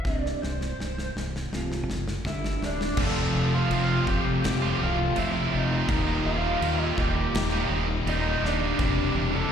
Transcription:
0.05 fingered electric bass C1, clean electric guitar C2 G2 C3, lead electric guitar D5, kick, snare
0.26 snare
0.42 fingered electric bass C1, clean electric guitar C2 G2, lead electric guitar C5, snare
0.61 snare
0.79 fingered electric bass C1, clean electric guitar C2 G2, snare
0.98 snare
1.16 fingered electric bass C1, clean electric guitar C2 G2, snare
1.36 snare
1.53 fingered electric bass C1, clean electric guitar F2 C3 F3, snare
1.72 snare
1.87 fingered electric bass F#1, clean electric guitar F2 C3, snare
2.08 snare
2.25 fingered electric bass G1, clean electric guitar G2 D3 G3, lead electric guitar E4 E5, kick, snare
2.44 snare
2.62 fingered electric bass D1, clean electric guitar G2 D3, lead electric guitar D4 D5, snare
2.81 snare
2.97 fingered electric bass F1, distorted electric guitar F2 C3 F3 A3 C4 F4, kick, crash
3.02 lead electric guitar A4 A5
3.34 fingered electric bass F1, distorted electric guitar F3 A3 C4 F4
3.52 distorted electric guitar F3 A3 C4 F4, lead electric guitar F4 F5
3.70 fingered electric bass F1, distorted electric guitar F2 C3 F3 A3 C4 F4, crash
4.07 fingered electric bass F1, distorted electric guitar F3 A3 C4 F4, lead electric guitar G4 G5, kick
4.25 distorted electric guitar F3 A3 C4 F4, muted distorted electric guitar stroke
4.43 fingered electric bass F1, distorted electric guitar F2 C3 F3 A3 C4 F4, snare, crash
4.61 distorted electric guitar F3 A3 C4 F4
4.79 fingered electric bass C1, distorted electric guitar F3 A3 C4 F4
4.83 lead electric guitar F4 F5
4.99 muted distorted electric guitar stroke
5.16 fingered electric bass F1, distorted electric guitar F2 C3 F3 A3 C4 F4, lead electric guitar E4 E5, crash
5.35 distorted electric guitar F3 A3 C4 F4
5.53 fingered electric bass F1, distorted electric guitar F3 A3 C4 F4, lead electric guitar D#4 D#5
5.72 distorted electric guitar F3 A3 C4 F4
5.89 fingered electric bass D#1, distorted electric guitar D#2 A#2 D#3 G3 A#3 D#4, kick, crash
6.25 fingered electric bass D#1, distorted electric guitar D#3 G3 A#3, lead electric guitar F4 F5
6.29 distorted electric guitar D#4
6.44 distorted electric guitar D#3 G3 A#3 D#4
6.61 fingered electric bass D#2, distorted electric guitar D#2 A#2 D#3 G3 A#3 D#4, crash
6.81 lead electric guitar D#5
6.97 fingered electric bass D#1, distorted electric guitar D#3 G3 A#3 D#4, lead electric guitar G4 G5, kick
7.16 distorted electric guitar D#3 G3 A#3 D#4, muted distorted electric guitar stroke
7.33 fingered electric bass D#1, distorted electric guitar D#2 A#2 D#3 G3 A#3 D#4, snare, crash
7.52 distorted electric guitar D#3 G3 A#3 D#4
7.69 fingered electric bass D#1, distorted electric guitar D#3 G3 A#3 D#4
7.88 muted distorted electric guitar stroke
8.05 fingered electric bass D#1, distorted electric guitar D#2 A#2 D#3 G3 A#3 D#4, lead electric guitar D#4 D#5, crash
8.23 distorted electric guitar D#3 G3 A#3 D#4
8.42 fingered electric bass D#1, distorted electric guitar D#3 G3 A#3 D#4, lead electric guitar D4 D5, snare
8.61 distorted electric guitar D#3 G3 A#3 D#4
8.78 fingered electric bass E1, distorted electric guitar C2 G2 C3 G3 D4, kick, crash
9.14 fingered electric bass E1, distorted electric guitar G2 C3 G3 D4
9.33 distorted electric guitar C3 G3 D4, lead electric guitar A4 A5

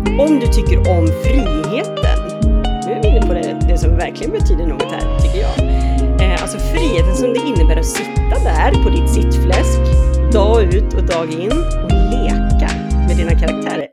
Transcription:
Already playing: sub bass G1, analog synth pad D#3 G#3 G4, synth keys G#3 C4 D#4 G4
0.04 synth keys G#3 C4 D#4, clean electric guitar A#4, cross-stick, closed hi-hat
0.08 synth keys G4
0.27 closed hi-hat
0.45 sub bass F1, kick, closed hi-hat
0.66 sub bass F2, kick, closed hi-hat
0.85 clean electric guitar C5, closed hi-hat
1.07 closed hi-hat
1.24 sub bass F1, clean electric guitar C5, kick, closed hi-hat
1.39 clean electric guitar F5
1.46 clean electric guitar D#5
1.64 cross-stick, closed hi-hat
1.84 closed hi-hat
1.97 clean electric guitar D5
2.03 clean electric guitar D#5, kick, closed hi-hat
2.16 closed hi-hat
2.29 closed hi-hat
2.41 sub bass F1, analog synth pad C#3 A3 D#4, synth keys A3 C#4 D#4, kick, closed hi-hat
2.45 synth keys G#4
2.65 clean electric guitar F#5, closed hi-hat
2.82 closed hi-hat
3.03 sub bass G#1, clean electric guitar F5, kick, closed hi-hat
3.19 synth keys A3 C#4 D#4, cross-stick, closed hi-hat
3.24 synth keys F4
3.43 closed hi-hat
3.61 sub bass F1, kick, closed hi-hat
3.82 sub bass F2, kick, closed hi-hat
4.00 closed hi-hat, reverse cymbal
4.22 sub bass F1, closed hi-hat
4.40 sub bass F1, synth keys G#5, kick, closed hi-hat
4.79 clean electric guitar C#5, synth keys F5, cross-stick, closed hi-hat
5.00 sub bass F1, synth keys D#5, closed hi-hat
5.19 sub bass G#1, kick, open hi-hat
5.56 sub bass A#1, analog synth pad C#3 A#3 G#4, synth keys C4 C#4 F4, clean electric guitar F5, kick, closed hi-hat
5.61 synth keys G#4
5.81 closed hi-hat
5.96 synth keys C4 C#4 F4, closed hi-hat
6.00 synth keys G#4
6.07 clean electric guitar D#5
6.19 clean electric guitar D#5, kick, closed hi-hat
6.37 sub bass F1, clap, closed hi-hat
6.59 sub bass F1, closed hi-hat
6.77 clean electric guitar C5, open hi-hat
6.98 kick, closed hi-hat
7.14 synth keys C4 C#4 F4, closed hi-hat
7.19 synth keys G#4
7.38 clean electric guitar A#4, closed hi-hat
7.56 sub bass G#1, kick, closed hi-hat
7.95 clean electric guitar G#4, clap, closed hi-hat
8.16 sub bass A#1, kick, closed hi-hat
8.35 sub bass A#1, open hi-hat
8.55 closed hi-hat
8.72 sub bass C2, analog synth pad C3 D#4, synth keys A#3 C4 D#4, clean electric guitar A#4, kick, closed hi-hat
8.76 synth keys G4
8.96 closed hi-hat
9.11 synth keys A#3 C4 D#4, closed hi-hat
9.16 synth keys F4
9.34 closed hi-hat
9.53 clean electric guitar C5, clap, closed hi-hat
9.75 closed hi-hat
9.93 kick, open hi-hat
10.14 closed hi-hat
10.30 synth keys A#3 C4 D#4 F4, closed hi-hat
10.54 closed hi-hat
10.71 sub bass A#1, kick, closed hi-hat
10.93 sub bass A#1
11.11 clap, closed hi-hat
11.32 closed hi-hat
11.50 sub bass D#1, clean electric guitar D#5, open hi-hat
11.71 closed hi-hat
11.88 sub bass F1, analog synth pad D#3 G#3 G5, synth keys G#3 C4 D#4, clean electric guitar F5, kick, closed hi-hat
11.92 synth keys G4
12.12 closed hi-hat
12.27 synth keys G#3 C4 D#4, closed hi-hat
12.31 synth keys G4
12.50 kick, closed hi-hat
12.69 sub bass C2, clap, closed hi-hat
12.90 sub bass C2, closed hi-hat
13.08 open hi-hat
13.29 kick, closed hi-hat
13.46 synth keys G#3 C4 D#4, clean electric guitar D#5, closed hi-hat
13.50 synth keys G4
13.57 synth keys G#4
13.70 closed hi-hat

